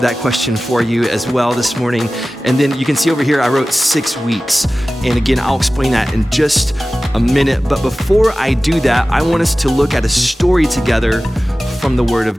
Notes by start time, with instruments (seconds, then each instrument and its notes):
Already playing: ambient pad B3 E4 C#5 F#5 G#5
0.08 fm electric piano B3 E4 F#4 G#4 C#5, open hi-hat, shaker
0.21 shaker
0.32 clap, shaker
0.45 shaker
0.56 ambient pad B2, open hi-hat, shaker
0.70 shaker
0.80 fm electric piano B3 E4 G#4 A4 C#5, kick, clap, shaker
0.87 ambient pad A3
0.93 shaker
1.04 fm electric piano B3 E4 G#4 A4 C#5, clap, open hi-hat, shaker
1.17 fm electric piano B3 E4 G#4 A4 C#5, ambient pad C#4, shaker
1.28 kick, clap, shaker
1.42 shaker
1.52 fm electric piano B3 E4 G#4 A4 C#5, clap, open hi-hat, shaker
1.65 high woodblock, shaker
1.76 fm electric piano B3 E4 G#4 A4 C#5, kick, clap, shaker
1.90 shaker
2.00 fm electric piano B3 E4 G#4 A4 C#5, clap, open hi-hat, shaker
2.13 fm electric piano B3 E4 G#4 A4 C#5, shaker
2.24 kick, clap, shaker
2.37 shaker
2.48 fm electric piano A#3 E4 G#4 C#5, ambient pad B3, clap, open hi-hat, shaker
2.61 shaker
2.72 fm electric piano A#3 E4 G#4 C#5, ambient pad E4, kick, clap, shaker
2.85 clap, shaker
2.96 fm electric piano A#3 E4 G#4 C#5, clap, open hi-hat, shaker
3.09 fm electric piano A#3 E4 G#4 C#5, clap, shaker
3.18 fm electric piano A#3 E4 G#4 C#5, ambient pad A#4, kick, clap, shaker
3.33 clap, shaker
3.44 fm electric piano A#3 E4 G#4 C#5, clap, open hi-hat, shaker
3.57 fm electric piano A#3 E4 G#4 C#5, clap, high woodblock, shaker
3.68 kick, clap, shaker
3.81 clap, shaker
3.92 fm electric piano A#3 E4 G#4 C#5, clap, open hi-hat, shaker
4.05 clap, shaker
4.16 fm electric piano A#3 E4 G#4 C#5, snare
4.32 snare
4.40 fm electric piano A#3 E4 G#4 C#5
4.48 snare
4.64 fingered electric bass B1, fm electric piano B2 D#4 F#4 A#4 B4, kick, shaker
4.77 shaker
4.88 fm electric piano B2 D#4 F#4 A#4 B4, synth pluck D#5, open hi-hat, shaker
5.01 fingered electric bass B1, fm electric piano B2 D#4 F#4 A#4 B4, shaker
5.12 kick, clap, shaker
5.25 fingered electric bass B1, shaker
5.36 fm electric piano B2 D#4 F#4 A#4 B4, open hi-hat, shaker
5.49 fingered electric bass F#2, high woodblock, shaker
5.60 fm electric piano B2 D#4 F#4 A#4 B4, kick, shaker
5.73 shaker
5.84 fm electric piano B2 D#4 F#4 A#4 B4, synth pluck F#5, open hi-hat, shaker
5.97 fingered electric bass B1, shaker
6.08 kick, clap, shaker
6.21 shaker
6.32 fingered electric bass B2, synth pluck D#5, open hi-hat, shaker
6.45 shaker
6.56 fingered electric bass B1, fm electric piano B3 E4 F#4 G#4 C#5, kick, shaker
6.69 shaker
6.80 fm electric piano B3 E4 F#4 G#4 C#5, synth pluck F#5, open hi-hat, shaker
6.93 fingered electric bass B1, fm electric piano B3 E4 F#4 G#4 C#5, synth pluck F#5, shaker
7.04 kick, clap, shaker
7.17 fingered electric bass B1, shaker
7.28 fm electric piano B3 E4 F#4 G#4 F#5, open hi-hat, shaker
7.41 fingered electric bass B1, high woodblock, shaker
7.52 fingered electric bass F#2, kick, shaker
7.65 fm electric piano B3 E4 F#4 G#4 C#5, shaker
7.76 fingered electric bass B1, fm electric piano B3 E4 F#4 G#4 C#5, open hi-hat, shaker
7.89 shaker
8.00 fingered electric bass B1, kick, clap, shaker
8.13 fingered electric bass B1, shaker
8.24 open hi-hat, shaker
8.37 shaker
8.48 fingered electric bass B1, fm electric piano B3 E4 G#4 A4 C#5, kick, shaker
8.61 shaker
8.72 fm electric piano B3 E4 G#4 A4 C#5, synth pluck D#5, open hi-hat, shaker
8.85 fingered electric bass B1, fm electric piano B3 E4 G#4 A4 C#5, shaker
8.96 kick, clap, shaker
9.09 fingered electric bass B1, shaker
9.20 fm electric piano B3 E4 G#4 A4 C#5, open hi-hat, shaker
9.33 fingered electric bass A2, high woodblock, shaker
9.44 fm electric piano B3 E4 G#4 A4 C#5, kick, shaker
9.57 shaker
9.68 fm electric piano B3 E4 G#4 A4 C#5, synth pluck F#5, open hi-hat, shaker
9.81 fingered electric bass B1, shaker
9.92 kick, clap, shaker
10.05 shaker
10.16 fingered electric bass B2, open hi-hat, shaker
10.29 shaker
10.40 fingered electric bass B1, fm electric piano B3 E4 G#4 A#4 D#5, kick, shaker
10.53 shaker
10.64 fm electric piano B3 E4 G#4 A#4 D#5, open hi-hat, shaker
10.77 fingered electric bass B1, fm electric piano B3 E4 G#4 A#4 D#5, shaker
10.88 kick, clap, shaker
11.01 fingered electric bass B1, shaker
11.12 fm electric piano B3 E4 G#4 A#4 F#5, synth pluck D#5, open hi-hat, shaker
11.25 fingered electric bass B1, high woodblock, shaker
11.36 fingered electric bass F#2, kick, shaker
11.49 fm electric piano B3 E4 G#4 A#4 D#5, shaker
11.60 fingered electric bass B1, fm electric piano B3 E4 G#4 A#4 D#5, synth pluck D#5, open hi-hat, shaker
11.73 shaker
11.84 fingered electric bass B1, kick, clap, shaker
11.97 fingered electric bass B1, shaker
12.08 synth pluck F#5, open hi-hat, shaker
12.21 shaker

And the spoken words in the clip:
that question for you as well this morning. And then you can see over here, I wrote six weeks. And again, I'll explain that in just a minute. But before I do that, I want us to look at a story together from the Word of